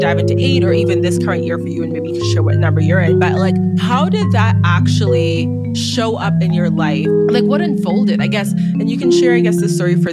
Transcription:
X:1
M:7/8
L:1/16
Q:1/4=106
K:G#dor
V:1 name="Marimba"
z4 B2 z8 | z6 F4 z4 | z6 B4 z4 | z6 G4 z4 |
z6 E4 z4 |]
V:2 name="Marimba" clef=bass
G,, E E, E2 E E, B, B B, C B, B E | G,,2 D,2 F,3 z F,2 E,2 F,2 | G,,2 D,2 B,3 z B,2 A,2 B,2 | =E,2 G,2 D3 z G,2 F,2 G,2 |
C,2 E,2 C3 z E,2 D,2 E,2 |]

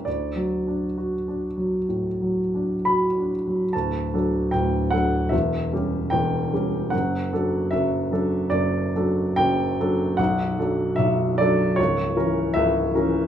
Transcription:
X:1
M:4/4
L:1/8
Q:1/4=75
K:D
V:1 name="Grand piano"
d6 b2 | a2 g f e2 g2 | f2 e2 d2 g2 | f2 e d c2 e2 |]
V:2 name="Grand piano" clef=bass
(3D,, F, D (3F D F, (3A,, F, D (3F D F, | [D,,,D,,] [F,DA] [D,,,D,,] [F,DA] [E,,,E,,] [G,CG] [E,,,E,,] [G,CG] | [F,,,F,,] [F,DA] [F,,,F,,] [F,DA] [F,,,F,,] [F,DA] [F,,,F,,] [F,DA] | [B,,,,B,,,] [F,DA] [B,,,,B,,,] [F,DA] [C,,,C,,] [E,C^A] [C,,,C,,] [E,CA] |]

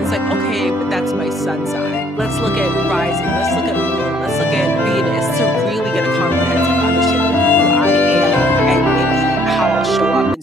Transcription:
X:1
M:4/4
L:1/16
Q:1/4=117
K:C
V:1 name="Violin"
c4 B8 d2 f2 | e6 f2 g2 f2 e2 c2 | d4 c4 d2 B2 c4 | d2 e2 f2 e2 f4 d4 |
c2 A2 G6 z6 |]
V:2 name="Grand piano"
G,,2 G,2 D2 D,2 G,2 D,2 D2 D,2 | C,, G,, G, E G E e g E,, E, C E G c e g | A,, E, C E A c e a e a e c A E C E, | F,, C, C F A c f a G,, D, B, D G B d g |
C,, G,, C E G c e g e g e c G E C G,, |]
V:3 name="Viola"
G,4 G,8- G,2 z2 | G8 E4 G4 | A2 E2 F2 E6 A2 G2 | F8 E2 D2 F4 |
E4 D2 C2 E2 F2 G4 |]
V:4 name="Cello" clef=bass
C4 B,8 z4 | E,6 F,2 G,2 F,2 E,2 C,2 | D,4 C,4 D,2 B,,2 C,4 | B,4 A,4 G,2 F,2 G,2 F,2 |
E,8 A,2 G,2 G,4 |]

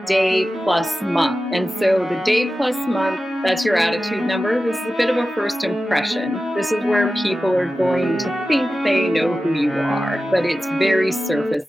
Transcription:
X:1
M:4/4
L:1/16
Q:1/4=63
K:E
V:1 name="Viola"
F, A, E D C B, A, G, F, B, D C D C B, A, | G, B, E D E D C A, G, B, E D B, G, E, C, | [K:C#m] ^B,, G, F E C A, F, D, C, G, E D C A, =B, A, |]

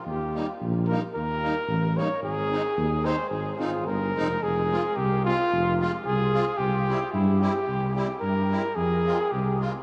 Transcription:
X:1
M:2/4
L:1/8
Q:1/4=110
K:Ab
V:1 name="Trumpet"
G2 z B | B3 d | A3 c | A F B2 |
[K:Fm] A2 G F- | F F A2 | G2 =E G- | G G B2 |
A2 G z |]
V:2 name="Accordion"
z [G,B,E] z [G,B,E] | z [G,B,E] z [G,B,E] | z [A,CE] z [A,CE] | z [A,CE] z [A,CE] |
[K:Fm] z [A,CF] z [A,CF] | z [A,CF] z [A,CF] | z [G,C=E] z [G,CE] | z [G,C=E] z [G,CE] |
z [A,CF] z [A,CF] |]
V:3 name="Tuba" clef=bass
E,,2 B,,,2 | E,,2 =A,,,2 | A,,,2 E,,2 | A,,, A,,, G,,, F,,, |
[K:Fm] F,,,2 C,,2 | F,,,2 C,,2 | C,,2 G,,2 | C,,2 G,,2 |
F,,2 C,,2 |]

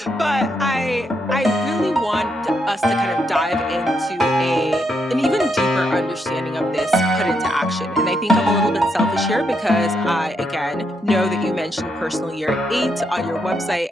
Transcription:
X:1
M:2/4
L:1/16
Q:1/4=87
K:Ab
V:1 name="Honky-tonk piano"
[Aa]6 z c | e3 b3 a2 | g3 f3 g2 | a3 e3 f e- |
e6- e e | [K:Db] g3 d'3 c'2 | b a2 b2 =g2 e | f8- |
f6 z2 | d2 e f2 e g a |]
V:2 name="Honky-tonk piano" clef=bass
[A,,,A,,]2 [G,,,G,,]2 [F,,,F,,]2 [G,,,G,,]2 | A,,2 [E,CE]2 E,,2 [E,CE]2 | B,,2 [E,DE]2 E,,2 [E,DE]2 | C,2 [E,CA]2 C,2 [E,CA]2 |
C,2 [E,CA]2 C,2 [E,CA]2 | [K:Db] G,,2 [E,B,B]2 G,,2 [E,B,B]2 | =G,,2 [=E,DB]2 G,,2 [E,DB]2 | A,,2 [F,DA]2 D,2 [F,DA]2 |
A,,2 [E,CA]2 E,,2 [E,CA]2 | [D,,D,]2 [F,DA]2 [A,,,A,,]2 [F,DA]2 |]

